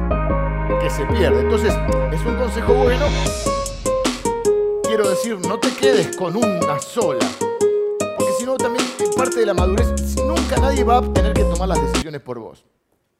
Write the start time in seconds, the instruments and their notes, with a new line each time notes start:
0.11 808-style bass G#1, accordion C3 G#3 D#4, nylon-string guitar D#5
0.30 808-style bass G#1, nylon-string guitar C#5
0.70 nylon-string guitar C5
1.09 808-style bass D#2, nylon-string guitar A#4
1.29 nylon-string guitar G#4
1.69 808-style bass G#1, nylon-string guitar D#5
1.88 808-style bass G#1, nylon-string guitar C5
2.28 808-style bass C2, nylon-string guitar A#4
2.48 reverse cymbal
2.67 808-style bass G#1, nylon-string guitar G#4
2.87 808-style bass G#1, nylon-string guitar F4
3.07 808-style bass G#1
3.26 nylon-string guitar D#5, closed hi-hat, crash, impact
3.46 nylon-string guitar C#5, closed hi-hat
3.66 closed hi-hat
3.86 nylon-string guitar C5, closed hi-hat
4.05 snare, clap, closed hi-hat
4.25 nylon-string guitar A#4, closed hi-hat
4.45 nylon-string guitar G#4, closed hi-hat
4.84 nylon-string guitar C#5, closed hi-hat
5.04 nylon-string guitar C5, open hi-hat
5.24 closed hi-hat
5.44 nylon-string guitar A#4, closed hi-hat
5.63 snare, clap, closed hi-hat
5.83 nylon-string guitar G#4, closed hi-hat
5.93 snare
6.03 nylon-string guitar F4, closed hi-hat
6.13 closed hi-hat
6.42 nylon-string guitar D#5, closed hi-hat
6.61 nylon-string guitar C#5, closed hi-hat
6.82 closed hi-hat
7.01 nylon-string guitar C5, closed hi-hat
7.21 snare, clap, closed hi-hat
7.41 nylon-string guitar A#4, closed hi-hat
7.61 nylon-string guitar G#4, closed hi-hat
8.00 nylon-string guitar D#5, closed hi-hat
8.20 nylon-string guitar C5, open hi-hat
8.40 closed hi-hat
8.59 nylon-string guitar A#4, closed hi-hat
8.79 snare, clap, closed hi-hat
8.99 nylon-string guitar G#4, closed hi-hat
9.05 closed hi-hat
9.12 closed hi-hat
9.18 nylon-string guitar F4, closed hi-hat
9.25 closed hi-hat
9.32 closed hi-hat
9.57 808-style bass C#2, nylon-string guitar D#5, kick, closed hi-hat
9.78 808-style bass C#2, nylon-string guitar C#5, kick, closed hi-hat
9.97 closed hi-hat
10.17 nylon-string guitar C5, closed hi-hat
10.37 snare, clap, closed hi-hat
10.57 808-style bass C#2, nylon-string guitar A#4, kick, closed hi-hat
10.76 nylon-string guitar G#4, closed hi-hat
11.16 808-style bass A#1, nylon-string guitar C#5, kick, closed hi-hat
11.36 808-style bass A#1, nylon-string guitar C5, kick, open hi-hat
11.55 closed hi-hat
11.75 nylon-string guitar A#4, closed hi-hat
11.95 snare, clap, closed hi-hat